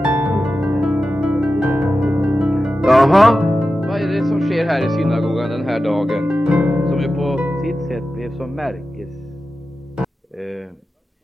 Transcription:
harp
Already playing: C4 G4 C5 G5
0.04 C2 A5
0.25 G2
0.45 D4
0.62 G4
0.83 E4
1.03 D4
1.23 E4
1.43 G4
1.62 C2 G5
1.82 G2
2.02 D4
2.23 G4
2.41 E4
2.64 D4
2.83 E4 C5
3.03 G4
3.21 A2 E5
3.40 E3
3.61 C4
3.83 G4
4.01 D4
4.20 C4
4.41 D4
4.61 G4
4.80 A2 D5
5.04 E3
5.22 C4
5.44 G4
5.68 D4
5.89 C4
6.09 D4 C5
6.30 G4
6.46 C#2 F3 G#3 D#4
6.51 C5
7.38 B4
9.97 C2 G3

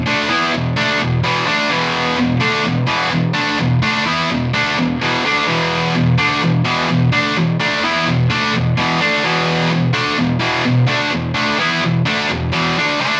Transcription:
distorted electric guitar
0.06 D3 A3 D4
0.29 E3 B3 E4
0.52 E2 B2
0.76 D3 A3 D4
0.99 E2 B2
1.24 E2 B2 E3
1.47 D3 A3 D4
1.70 E2 B2 E3
2.17 E2 B2
2.40 D3 A3 D4
2.64 E2 B2
2.86 E2 B2 E3
3.10 E2 B2
3.34 D3 A3 D4
3.58 E2 B2
3.82 D3 A3 D4
4.06 E3 B3 E4
4.30 E2 B2
4.54 D3 A3 D4
4.78 E2 B2
5.01 E2 B2 E3
5.25 D3 A3 D4
5.48 E2 B2 E3
5.95 E2 B2
6.18 D3 A3 D4
6.43 E2 B2
6.65 E2 B2 E3
6.89 E2 B2
7.12 D3 A3 D4
7.37 E2 B2
7.60 D3 A3 D4
7.84 E3 B3 E4
8.06 E2 B2
8.30 D3 A3 D4
8.53 E2 B2
8.77 E2 B2 E3
9.01 D3 A3 D4
9.23 E2 B2 E3
9.71 E2 B2
9.93 D3 A3 D4
10.18 E2 B2
10.40 E2 B2 E3
10.65 E2 B2
10.87 D3 A3 D4
11.11 E2 B2
11.34 D3 A3 D4
11.58 E3 B3 E4
11.81 E2 B2
12.05 D3 A3 D4
12.30 E2 B2
12.52 E2 B2 E3
12.78 D3 A3 D4
13.00 D3 A3 D4

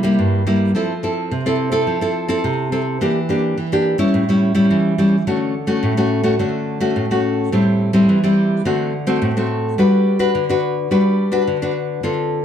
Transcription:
nylon-string guitar
Already playing: C3
0.03 G3 A#3 E4
0.19 G2
0.47 G3 A#3 E4
0.75 F3 C4 E4 A4
1.03 C4 E4 A4
1.31 C3
1.46 C4 E4 A4
1.72 C4 E4 A4
1.87 F3
2.01 C4 E4 A4
2.28 C4 E4 A4
2.44 C3
2.72 C4 E4 A4
3.01 E3 A#3 D4 G4
3.29 A#3 D4 G4
3.58 E3
3.72 A#3 D4 G4
3.98 G3 C#4 E4
4.14 A2
4.29 G3 C#4 E4
4.55 G3 C#4 E4
4.71 E3
4.98 G3 C#4 E4
5.27 D3 A3 C#4 F#4
5.67 A3 C#4 F#4
5.83 A2
5.97 A3 C#4 F#4
6.24 A3 C#4 F#4
6.39 D3 A3 C#4 F#4
6.80 A3 C#4 F#4
6.96 A2
7.11 A3 C#4 F#4
7.52 A2 G3 C4 E4
7.93 G3 C4 E4
8.09 E3
8.24 G3 C4 E4
8.65 D3 A3 C4 F#4
9.07 A3 C4 F#4
9.22 A2
9.37 A3 C4 F#4
9.78 G3 D4 F#4 B4
10.19 D4 F#4 B4
10.35 D3
10.49 D4 F#4 B4
10.91 G3 D4 F#4 B4
11.32 D4 F#4 B4
11.47 D3
11.62 D4 F#4 B4
12.03 D3 C4 F4 A4

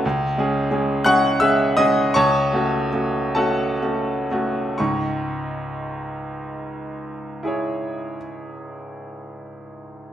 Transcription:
grand piano
0.06 C#2
0.38 G#3 C#4 G#4
0.71 G#3 C#4 G#4
1.04 G#3 C#4 G#4 F#5 C#6 F#6
1.40 G#3 C#4 G#4 E5 E6
1.77 G#3 C#4 G#4 D#5 D#6
2.14 C#2 C#5 A5 C#6
2.53 A3 C#4 F#4
2.93 A3 C#4 F#4
3.35 A3 C#4 F#4 A4 F#5 A5
3.82 A3 C#4 F#4
4.31 A3 C#4 F#4
4.78 C#2 G#2 C#6
7.43 E4 G#4
7.47 C#5

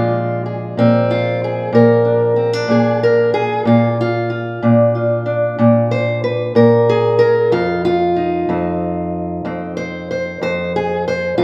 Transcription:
steel-string acoustic guitar
Already playing: A#2 F3 G#3 D4 F4
0.46 G#4
0.77 A#2 C4
1.11 F4
1.44 G#4
1.73 A#2 A#4
2.05 D4
2.36 C4
2.53 D4
2.68 A#2 G#4
3.03 A#4
3.34 G#4
3.65 A#2 F4
4.01 F4
4.30 F4
4.63 A#2 D4
4.95 F4
5.26 D4
5.59 A#2 D4
5.91 C5
6.24 B4
6.55 A#2 A#4
6.89 G#4
7.19 A#4
7.51 F2 F4
7.85 F4
8.16 D#4
8.49 F2 C4
9.45 F2 C4
9.77 C5
10.11 C5
10.41 F2 C5
10.76 G#4
11.08 C5
11.38 F2 F4

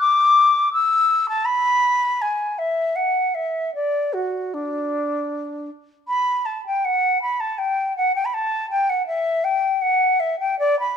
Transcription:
flute
0.00 D6
0.73 E6
1.29 A5
1.45 B5
2.21 G#5
2.58 E5
2.96 F#5
3.34 E5
3.75 D5
4.13 F#4
4.54 D4
6.08 B5
6.45 A5
6.66 G5
6.85 F#5
7.22 B5
7.40 A5
7.58 G5
7.97 F#5
8.15 G5
8.25 B5
8.34 A5
8.70 G5
8.89 F#5
9.07 E5
9.44 G5
9.81 F#5
10.20 E5
10.40 G5
10.59 D5
10.79 B5

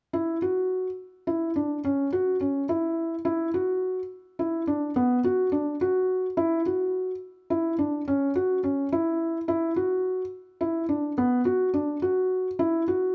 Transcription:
felt piano
0.13 E4
0.42 F#4
1.27 E4
1.56 D4
1.85 C#4
2.13 F#4
2.41 C#4
2.69 E4
3.25 E4
3.54 F#4
4.39 E4
4.67 D4
4.96 B3
5.24 F#4
5.52 D4
5.81 F#4
6.37 E4
6.66 F#4
7.50 E4
7.79 D4
8.08 C#4
8.35 F#4
8.64 C#4
8.92 E4
9.48 E4
9.76 F#4
10.61 E4
10.89 D4
11.18 B3
11.45 F#4
11.74 D4
12.02 F#4
12.59 E4
12.88 F#4

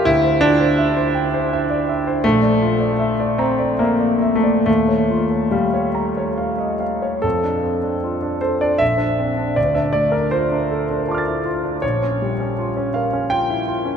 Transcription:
grand piano
0.05 D2 E4
0.24 C5
0.41 D4 F4
0.60 C5
0.78 E5
0.97 C5
1.15 G5
1.34 C5
1.53 E5
1.70 D5
1.89 E5
2.07 C5
2.24 A#1 A3
2.43 D5
2.62 F4
2.80 D5
3.00 E5
3.20 D5
3.38 C4 A#5
3.59 D5
3.79 A#3 E5
4.00 D5
4.22 E5
4.35 A3
4.44 D5
4.66 D#2 A3
4.88 C#5
5.10 F4
5.31 C#5
5.51 G3 F5
5.74 C#5
5.95 A#5
6.17 C#5
6.38 F5
6.58 D#5
6.80 F5
7.02 C#5
7.22 F2 A4
7.44 D4
7.63 C4
7.83 D4
8.04 F4
8.22 D4
8.41 A4 C5
8.61 D4 D5
8.78 A#1 E5
8.98 D4
9.19 C4
9.37 D4
9.56 D2 D5
9.75 D4 E5
9.93 A3 D5
10.12 D4 A#4
10.31 F4 C5
10.51 D4
10.71 A4
10.90 D4
11.09 F4 A5 D6
11.14 F6 A6
11.27 E4
11.45 F4
11.64 D4
11.82 A#1 C#5
12.02 C#4
12.22 G3
12.40 C#4
12.59 F4
12.77 C#4
12.94 A#4 F5
13.13 C#4
13.30 F4 G5
13.50 E4
13.68 F4
13.85 C#4

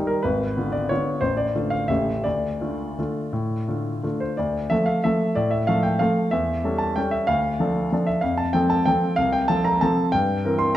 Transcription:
grand piano
Already playing: D#3 G3 D#4
0.07 A#4
0.23 G#1 B4
0.57 D3 B3 F4
0.72 D5
0.89 D3 B3 F4 C#5
1.21 A1 C5
1.37 D5
1.55 D3 A3 F4
1.70 F5
1.88 A1 C#3 A3 G4 E5
2.24 D2 D5
2.61 D3 A3 F4
2.99 D3 A3 F4
3.33 A2
3.68 D3 A3 F4
4.03 D3 A3 F4
4.20 C5
4.37 D2 D5
4.70 F3 A3 A4 E5
4.86 F5
5.04 F3 A3 A4 E5
5.35 A2 D5
5.51 E5
5.67 F3 A3 A4 F5
5.83 G5
5.99 F3 A3 A4 F5
6.31 E2 E5
6.64 G3 C#4 A4
6.78 A5
6.96 G3 C#4 A4 G5
7.11 E5
7.27 D2 F5
7.60 F3 D4 A4
7.92 F3 D4 A4
8.07 E5
8.21 F2 F5
8.38 A5
8.53 F3 C4 A4 G5
8.70 A5
8.86 F3 C4 A4 G5
9.16 C2 F5
9.32 G5
9.48 F3 C4 A4 A5
9.64 A#5
9.81 F3 C4 A4 A5
10.12 G2 G5
10.45 E3 C4 A#4
10.59 C6

